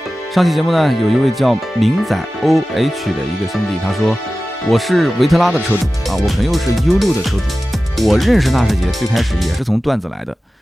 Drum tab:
HH |----------------|----------------|----------------|xxoxxxoxxxoxxxox|
SH |----------------|----------------|----------------|x-x-x-x-x---x-x-|
CP |----------------|----------------|----------------|----x-------x---|
SD |----------------|----------------|----------------|-oo-oo-o---oo---|
BD |----------------|----------------|----------------|o---o---o---o---|

HH |xxoxxxoxxxoxxxox|
SH |x-x-x-x-x-x-x-x-|
CP |----x-------x---|
SD |--ooo-------o---|
BD |o---o---o---o---|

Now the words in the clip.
上期节目呢，有一位叫明仔 O H 的一个兄弟，他说 我是维特拉的车主啊，我朋友是 U 六的车主，我认识纳什捷最开始也是从段子来的。